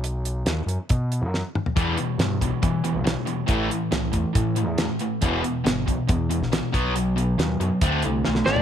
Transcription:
<<
  \new Staff \with { instrumentName = "Electric slide guitar" } { \time 4/4 \key e \minor \tempo 4 = 139 r1 | r1 | r1 | r1 |
r2. r8 d''8 | }
  \new Staff \with { instrumentName = "Lead electric guitar" } { \time 4/4 \key e \minor r1 | r1 | r1 | r1 |
r2. r8 d'8 | }
  \new Staff \with { instrumentName = "Distorted electric guitar" } { \clef bass \time 4/4 \key e \minor r1 | <e g b>8 <e g>8 <e g>8 <e g>8 <e g>8 <e g>8 <e g>8 <e g>8 | <a, e a>8 <a, e>8 <a, e>8 <a, e>8 <a, e>8 <a, e>8 <a, e>8 <a, e>8 | <e, b, e>8 <e, b,>8 <e, b,>8 <e, b,>8 <e, b,>8 <e, b,>8 <e, b,>8 <b, fis b>8 |
<b, fis>8 <b, fis>8 <b, fis>8 <b, fis>8 <d a d'>8 <d a>8 <d a>8 <d a>8 | }
  \new Staff \with { instrumentName = "Overdriven electric guitar" } { \clef bass \time 4/4 \key e \minor r1 | <e, b, e>8 <e, b,>8 <e, b,>8 <e, b,>8 <e, b,>8 <e, b,>8 <e, b,>8 <e, b,>8 | <a, e a>8 <a, e>8 <a, e>8 <a, e>8 <a, e>8 <a, e>8 <a, e>8 <a, e>8 | <e, b, e>8 <e, b,>8 <e, b,>8 <e, b,>8 <e, b,>8 <e, b,>8 <e, b,>8 <b, fis b>8 |
<b, fis>8 <b, fis>8 <b, fis>8 <b, fis>8 <d a c'>8 <d a>8 <d a>8 <d a>8 | }
  \new Staff \with { instrumentName = "Fingered electric bass" } { \clef bass \time 4/4 \key e \minor b,,4 dis,8 fis,16 r16 b,8. fis,8 r8. | e,8 r8 g,8 b,,16 r16 e8. b,,8 r8. | a,,8 r8 c,8 e,16 r16 a,8. e,8 r8. | e,,8 r8 g,,8 b,,16 r16 e,8. ais,,8 r16 b,,8~ |
b,,4 dis,8 fis,16 r16 d,8 c,8 b,,8 a,,8 | }
  \new DrumStaff \with { instrumentName = "Drums" } \drummode { \time 4/4 hh8 hh8 <hh sn>8 hh8 <hh bd>8 hh8 sn8 toml16 tomfh16 | <hh bd>8 hh8 <hh sn>8 <hh bd>8 <hh bd>8 hh8 <hh sn>8 hh8 | <hh bd>8 hh8 <hh sn>8 <hh bd>8 <hh bd>8 hh8 <hh sn>8 hh8 | <hh bd>8 hh8 <hh sn>8 <hh bd>8 <hh bd>8 hh16 sn16 <hh sn>8 <hh bd>8 |
hh8 hh8 <hh sn>8 hh8 <hh bd>8 hh8 sn16 sn16 sn16 tomfh16 | }
>>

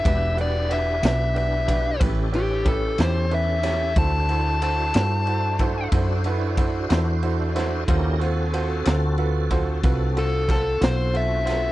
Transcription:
<<
  \new Staff \with { instrumentName = "Lead electric guitar" } { \time 12/8 \key d \major \tempo 4. = 61 e''8 d''8 e''4 e''4 r8 g'8 a'8 c''8 e''4 | a''4 a''2 r2. | r2. r8 a'8 a'8 bis'8 e''4 | }
  \new Staff \with { instrumentName = "Upright piano" } { \time 12/8 \key d \major <d' fis' g' b'>8 <d' fis' g' b'>8 <d' fis' g' b'>8 <d' fis' g' b'>8 <d' fis' g' b'>8 <d' fis' g' b'>8 <cis' e' g' b'>8 <cis' e' g' b'>8 <cis' e' g' b'>8 <cis' e' g' cis''>8 <cis' e' g' b'>8 <cis' e' g' cis''>8 | <e' fis' a' c''>8 <e' fis' a' c''>8 <e' fis' a' c''>8 <e' fis' a' c''>8 <e' fis' a' c''>8 <e' fis' a' c''>8 <e' fis' a' c''>8 <e' fis' a' b'>8 <e' fis' a' c''>8 <e' fis' a' c''>8 <e' fis' a' c''>8 <e' fis' a' c''>8 | <f' fis' a' bis'>8 <f' fis' a' bis'>8 <f' fis' a' bis'>8 <f' fis' a' bis'>8 <f' fis' a' b'>8 <f' fis' a' bis'>8 <f' fis' a' b'>8 <f' fis' a' bis'>8 <f' fis' a' bis'>8 <f' fis' a' bis'>8 <f' fis' a' bis'>8 <f' fis' a' bis'>8 | }
  \new Staff \with { instrumentName = "Tonewheel organ" } { \time 12/8 \key d \major <d' e' g' b'>2. <cis' g' a'>2. | <d' e' fis' c''>1. | <cis' e' g' bes'>8 <bis fis' a'>1~ <bis fis' a'>4. | }
  \new Staff \with { instrumentName = "Fretless electric bass" } { \clef bass \time 12/8 \key d \major e,,4. b,,4. a,,4. e,4. | d,4. g,4. fis,4. e,4. | dis,4. d,4. bis,,4. b,,4. | }
  \new DrumStaff \with { instrumentName = "Drums" } \drummode { \time 12/8 <bd cymr>8 cymr8 cymr8 <cymr sn>8 cymr8 <bd cymr>8 <bd cymr>8 cymr8 <bd cymr>8 <cymr sn>8 cymr8 <cymr sn>8 | <bd cymr>8 cymr8 cymr8 <cymr sn>8 cymr8 <bd cymr>8 <bd cymr>8 cymr8 <bd cymr>8 <cymr sn>8 cymr8 <cymr sn>8 | <bd cymr>8 cymr8 cymr8 <cymr sn>8 cymr8 <bd cymr>8 <bd cymr>8 cymr8 <bd cymr sn>8 <cymr sn>8 cymr8 <cymr sn>8 | }
>>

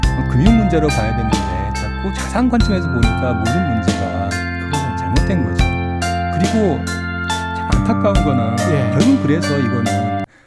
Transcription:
<<
  \new Staff \with { instrumentName = "Glockenspiel" } { \time 6/8 \key f \mixolydian \tempo 4. = 47 a'''4 g'''4 g'''4 | f'''4 a'''4 g'''4 | a'''4 g'''4 f'''4 | d'''4 a'''4 g'''4 | }
  \new Staff \with { instrumentName = "Electric slide guitar" } { \time 6/8 \key f \mixolydian a''8 f''8 g''8 a''4 r8 | r8 g''8 f''4. a''8 | r8 g''8 f''4. a''8 | r8 f''8 ees''8 d''8 d''8 f''8 | }
  \new Staff \with { instrumentName = "Clean electric guitar" } { \time 6/8 \key f \mixolydian <c' ees' a'>8 ees'8 ees'8 c'8 a'8 c'8 | f8 a8 c'8 a8 f'8 a8 | f8 a8 c'8 a8 f'8 a8 | g,8 d8 bes8 g8 d'8 g8 | }
  \new Staff \with { instrumentName = "Picked electric bass" } { \clef bass \time 6/8 \key f \mixolydian c,2. | f,2. | f,2. | g,2. | }
  \new DrumStaff \with { instrumentName = "Drums" } \drummode { \time 6/8 <hh bd>8 <hh bd>8 hh8 <hh sn>8 hh8 hh8 | <hh bd>8 <hh bd>8 hh8 <hh sn>8 hh8 hh8 | <hh bd>8 <hh bd>8 hh8 <hh sn>8 hh8 hh8 | <hh bd>8 <hh bd>8 hh8 <hh sn>8 hh8 hh8 | }
>>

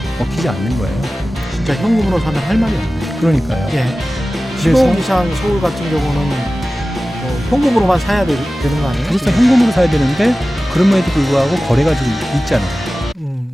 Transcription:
<<
  \new Staff \with { instrumentName = "Overdriven electric guitar" } { \time 4/4 \key c \minor \tempo 4 = 182 << { r1 | r1 | r1 | r1 |
r4. c''8 bes'8 g''8 r4 | r1 | r2. <d' d''>4 | <ees' ees''>8 <f' f''>8 <g' g''>8 <g' g''>8 <g' g''>4. <f' f''>8 |
<ees' ees''>4 <c' c''>2 <aes' aes''>4 | <g' g''>4 <g' g''>4 <f' f''>4 <d' d''>4 | } \\ { g'2 r2 | r4 c''8 f''8 c''8 c''8 f''8 c''8 | ees'2 r8 g''8 f''8 ees''8 | c''8 bes'8 g'8 f'8 ees'8 ees'4.~ |
ees'8 r4 f''8 g''8 bes''8 g''4~ | g''2 r2 | r4 ees''8 c''8 bes'8 ees''8 ees''8 ees''8 | r1 |
r1 | r1 | } >> }
  \new Staff \with { instrumentName = "Distorted electric guitar" } { \clef bass \time 4/4 \key c \minor r1 | r1 | r1 | <c g c'>4. <c g c'>4. <c g c'>4 |
<c g c'>4. <c g c'>4. <c g c'>4 | <bes, f bes>4. <bes, f bes>4. <bes, f bes>4 | <ees bes ees'>4. <ees bes ees'>4. r4 | r1 |
r1 | r1 | }
  \new Staff \with { instrumentName = "Distorted electric guitar" } { \clef bass \time 4/4 \key c \minor <c g c'>8 <c g>8 <c g>8 <c g>8 <c g>8 <c g>8 <c g c'>8 <c g>8 | <bes, f bes>8 <bes, f>8 <bes, f>8 <bes, f>8 <bes, f>8 <bes, f>8 <bes, f bes>8 <bes, f>8 | <ees bes ees'>8 <ees bes>8 <ees bes>8 <ees bes>8 <ees bes>8 <ees bes>8 <ees bes ees'>8 <ees bes>8 | <c g c'>8 <c g>8 <c g>8 <c g>8 <c g>8 <c g>8 <c g c'>8 <c g>8 |
<c g c'>8 <c g>8 <c g>8 <c g>8 <c g>8 <c g>8 <c g c'>8 <c g>8 | <bes, f bes>8 <bes, f>8 <bes, f>8 <bes, f>8 <bes, f>8 <bes, f>8 <bes, f bes>8 <bes, f>8 | <ees bes ees'>8 <ees bes>8 <ees bes>8 <ees bes>8 <ees bes>8 <ees bes>8 r4 | <ees bes ees'>2 <bes, f bes>2 |
<c g c'>4. <aes, ees aes>2~ <aes, ees aes>8 | <ees bes ees'>2 <bes, f bes>2 | }
  \new Staff \with { instrumentName = "Picked electric bass" } { \clef bass \time 4/4 \key c \minor c,8 c,8 c,4 c,8 c,8 c,8 aes,,8 | bes,,8 bes,,8 bes,,8 bes,,8 aes,4 bes,8 d,8 | ees,8 ees,8 ees,4 ees,8 ees,8 ees,8 d,8 | c,8 c,8 c,8 c,8 bes,4 c8 c,8 |
c,8 c,8 c,4 c,8 c,8 c,8 c8 | bes,,8 bes,,8 bes,,8 bes,,8 aes,4 bes,8 bes,,8 | ees,8 ees,8 ees,4 ees,8 ees,8 r4 | ees,8 ees,8 ees,8 c,8 bes,,8 bes,,8 bes,,8 d,8 |
c,8 c,8 c,8 aes,,8 aes,8 aes,,8 aes,,8 aes,8 | ees,8 ees,8 ees,8 ees,8 bes,,8 bes,,8 bes,,8 bes,8 | }
  \new DrumStaff \with { instrumentName = "Drums" } \drummode { \time 4/4 <hho bd>8 bd8 <hho sn>4 <hho bd>8 bd8 <hho sn>8 bd8 | <cymc bd>8 bd8 <hho sn>4 <hho bd>8 bd8 <hho sn>8 bd8 | <hho bd>8 bd8 <hho sn>4 <hho bd>8 bd8 sn8 sn8 | <cymc bd>8 bd8 <hho sn>4 <hho bd>8 bd8 <hho sn>8 bd8 |
<hho bd>8 bd8 <hho sn>4 <hho bd>8 bd8 <hho sn>8 bd8 | <cymc bd>8 bd8 <hho sn>4 <hho bd>8 bd8 <hho sn>8 bd8 | <hho bd>8 bd8 <hho sn>4 <hho bd>8 bd8 <cymc bd>4 | <cymc bd>8 cymc8 <cymc sn>8 <cymc bd>8 <cymc bd>8 cymc8 <cymc sn>8 <cymc bd>8 |
<cymc bd>8 cymc8 <cymc sn>8 <cymc bd>8 cymc8 cymc8 <cymc sn>8 <cymc bd>8 | <cymc bd>8 cymc8 <cymc sn>8 <cymc bd>8 <cymc bd>8 cymc8 <cymc sn>8 <cymc bd>8 | }
>>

